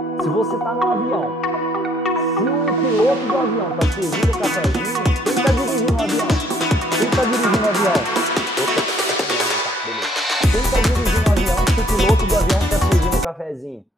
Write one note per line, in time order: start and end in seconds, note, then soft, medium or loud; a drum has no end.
0.00 3.80 E3 medium
0.00 3.80 B3 medium
0.00 9.61 E4 medium
0.00 9.61 B4 medium
0.00 9.61 B5 medium
0.19 0.26 F#4 loud
0.30 0.36 E4 medium
0.50 0.57 G4 medium
0.61 0.71 F#5 medium
0.81 0.88 F#4 loud
0.92 0.99 E4 medium
1.12 1.19 G4 medium
1.23 1.33 F#5 medium
1.43 1.50 F#4 loud
1.54 1.61 E4 medium
1.74 1.81 G4 medium
1.85 1.95 F#5 medium
2.06 2.12 F#4 loud
2.16 2.23 E4 medium
2.16 noise sweep medium
2.37 2.43 G4 medium
2.47 2.57 F#5 medium
2.68 2.74 F#4 loud
2.78 2.85 E4 medium
2.99 3.05 G4 medium
3.09 3.19 F#5 medium
3.30 3.36 F#4 loud
3.40 3.47 E4 medium
3.61 3.67 G4 medium
3.71 3.81 F#5 medium
3.81 10.42 E3 medium
3.81 3.95 B3 loud
3.81 10.42 B3 medium
3.81 3.88 E4 medium
3.81 kick loud
3.81 snare soft
3.81 closed hi-hat medium
3.81 riser medium
3.92 closed hi-hat medium
4.02 4.09 G4 medium
4.02 open hi-hat loud
4.12 4.26 A3 medium
4.12 4.22 F#5 medium
4.12 snare soft
4.12 closed hi-hat medium
4.23 kick loud
4.23 closed hi-hat medium
4.23 high bongo soft
4.33 4.40 F#4 loud
4.33 closed hi-hat medium
4.43 4.57 B3 medium
4.43 4.50 E4 medium
4.43 snare medium
4.43 open hi-hat loud
4.54 closed hi-hat medium
4.64 4.71 G4 medium
4.64 kick loud
4.64 snare medium
4.64 closed hi-hat medium
4.74 4.88 B3 medium
4.74 4.84 F#5 medium
4.74 closed hi-hat medium
4.74 high bongo medium
4.85 open hi-hat loud
4.95 5.02 F#4 loud
4.95 closed hi-hat medium
5.05 5.19 B3 medium
5.05 5.12 E4 medium
5.05 kick loud
5.05 closed hi-hat medium
5.16 closed hi-hat medium
5.26 5.33 G4 medium
5.26 snare medium
5.26 open hi-hat loud
5.36 5.51 B3 medium
5.36 5.46 F#5 medium
5.36 closed hi-hat medium
5.36 high bongo soft
5.47 kick loud
5.47 snare medium
5.47 closed hi-hat medium
5.57 5.64 F#4 loud
5.57 open hi-hat medium
5.68 5.74 E4 medium
5.68 open hi-hat loud
5.78 closed hi-hat medium
5.88 5.95 G4 medium
5.88 kick loud
5.88 closed hi-hat medium
5.88 high bongo medium
5.99 6.13 D4 medium
5.99 6.08 F#5 medium
5.99 closed hi-hat medium
6.09 snare medium
6.09 open hi-hat loud
6.19 6.26 F#4 loud
6.19 closed hi-hat medium
6.30 6.44 E4 medium
6.30 6.36 E4 medium
6.30 kick loud
6.30 snare medium
6.30 closed hi-hat medium
6.40 closed hi-hat medium
6.50 6.57 G4 medium
6.50 open hi-hat loud
6.50 high bongo soft
6.61 6.75 B3 medium
6.61 6.71 F#5 medium
6.61 snare medium
6.61 closed hi-hat medium
6.71 kick loud
6.71 closed hi-hat medium
6.81 6.88 F#4 loud
6.81 closed hi-hat medium
6.92 7.01 B3 medium
6.92 6.99 E4 medium
6.92 snare medium
6.92 open hi-hat loud
7.02 closed hi-hat medium
7.02 high bongo medium
7.12 7.26 A3 loud
7.12 7.19 G4 medium
7.12 kick loud
7.12 snare medium
7.12 closed hi-hat medium
7.23 7.33 F#5 medium
7.23 closed hi-hat medium
7.33 snare medium
7.33 open hi-hat loud
7.43 7.57 G3 loud
7.43 7.50 F#4 loud
7.43 closed hi-hat medium
7.54 7.61 E4 medium
7.54 kick loud
7.54 snare medium
7.54 closed hi-hat medium
7.64 closed hi-hat medium
7.64 high bongo soft
7.74 7.88 A3 medium
7.74 7.81 G4 medium
7.74 snare medium
7.74 open hi-hat loud
7.85 7.95 F#5 medium
7.85 closed hi-hat medium
7.95 kick loud
7.95 snare medium
7.95 closed hi-hat medium
8.06 8.19 A3 medium
8.06 8.12 F#4 loud
8.06 closed hi-hat medium
8.16 8.23 E4 medium
8.16 snare medium
8.16 open hi-hat loud
8.16 high bongo medium
8.26 closed hi-hat medium
8.37 8.51 B3 medium
8.37 8.43 G4 medium
8.37 kick loud
8.37 snare medium
8.37 closed hi-hat medium
8.47 8.57 F#5 medium
8.47 closed hi-hat medium
8.57 snare medium
8.57 open hi-hat loud
8.68 8.82 A3 medium
8.68 8.74 F#4 loud
8.68 closed hi-hat medium
8.78 8.85 E4 medium
8.78 kick loud
8.78 snare medium
8.78 closed hi-hat medium
8.78 high bongo soft
8.88 snare medium
8.88 open hi-hat medium
8.99 9.05 G4 medium
8.99 snare loud
8.99 open hi-hat loud
9.09 9.19 F#5 medium
9.09 snare medium
9.09 closed hi-hat medium
9.19 kick loud
9.19 snare loud
9.19 closed hi-hat medium
9.30 9.44 B3 medium
9.30 9.36 F#4 loud
9.30 snare medium
9.30 closed hi-hat medium
9.30 high bongo medium
9.40 9.47 E4 medium
9.40 snare loud
9.40 open hi-hat loud
9.50 snare medium
9.50 closed hi-hat medium
9.61 reverse cymbal medium
10.02 snare medium
10.16 snare medium
10.30 snare loud
10.43 13.25 E3 medium
10.43 13.25 B3 medium
10.43 10.57 B3 loud
10.43 10.50 E4 medium
10.43 kick loud
10.43 closed hi-hat medium
10.43 crash loud
10.43 impact medium
10.43 shaker medium
10.54 10.60 E1 medium
10.54 closed hi-hat medium
10.64 10.71 E1 loud
10.64 10.71 G4 medium
10.64 open hi-hat loud
10.64 shaker loud
10.75 10.81 E1 loud
10.75 10.88 A3 loud
10.75 10.84 F#5 medium
10.75 closed hi-hat medium
10.75 shaker soft
10.85 kick loud
10.85 clap loud
10.85 closed hi-hat medium
10.85 high bongo soft
10.85 shaker medium
10.94 11.02 E2 medium
10.94 11.02 F#4 loud
10.94 closed hi-hat medium
10.94 shaker soft
11.05 11.12 E1 loud
11.05 11.19 B3 medium
11.05 11.12 E4 medium
11.05 open hi-hat loud
11.05 shaker loud
11.16 11.22 E2 loud
11.16 closed hi-hat medium
11.16 shaker soft
11.26 11.33 G4 medium
11.26 kick loud
11.26 closed hi-hat medium
11.26 shaker medium
11.37 11.43 E1 medium
11.37 11.51 B3 medium
11.37 11.46 F#5 medium
11.37 closed hi-hat medium
11.37 high bongo medium
11.37 shaker soft
11.46 11.53 E1 loud
11.46 open hi-hat loud
11.46 shaker medium
11.57 11.64 E1 medium
11.57 11.64 F#4 loud
11.57 closed hi-hat medium
11.57 shaker soft
11.68 11.82 B3 loud
11.68 11.74 E4 medium
11.68 kick loud
11.68 clap loud
11.68 closed hi-hat medium
11.68 shaker soft
11.78 11.84 E1 medium
11.78 closed hi-hat medium
11.78 shaker soft
11.88 11.95 E1 loud
11.88 11.95 G4 medium
11.88 open hi-hat loud
11.88 shaker medium
11.99 12.05 E1 medium
11.99 12.13 B3 loud
11.99 12.08 F#5 medium
11.99 closed hi-hat medium
11.99 high bongo soft
11.99 shaker soft
12.09 kick loud
12.09 closed hi-hat medium
12.09 shaker medium
12.19 12.26 E1 medium
12.19 12.26 F#4 loud
12.19 closed hi-hat medium
12.29 12.36 E1 loud
12.29 12.36 E4 medium
12.29 open hi-hat loud
12.29 shaker medium
12.40 12.47 E1 loud
12.40 closed hi-hat medium
12.40 shaker soft
12.50 12.57 G4 medium
12.50 kick loud
12.50 clap loud
12.50 closed hi-hat medium
12.50 high bongo medium
12.50 shaker medium
12.61 12.67 E2 medium
12.61 12.75 D4 loud
12.61 12.71 F#5 medium
12.61 closed hi-hat medium
12.61 shaker soft
12.71 12.78 E1 loud
12.71 open hi-hat loud
12.71 shaker medium
12.81 12.88 E2 medium
12.81 12.88 F#4 loud
12.81 closed hi-hat medium
12.81 shaker soft
12.92 13.06 E4 medium
12.92 12.99 E4 medium
12.92 kick loud
12.92 closed hi-hat medium
12.92 shaker medium
13.02 13.09 E1 medium
13.02 closed hi-hat medium
13.02 shaker soft
13.12 13.19 E1 loud
13.12 13.19 G4 medium
13.12 open hi-hat loud
13.12 high bongo soft
13.12 shaker loud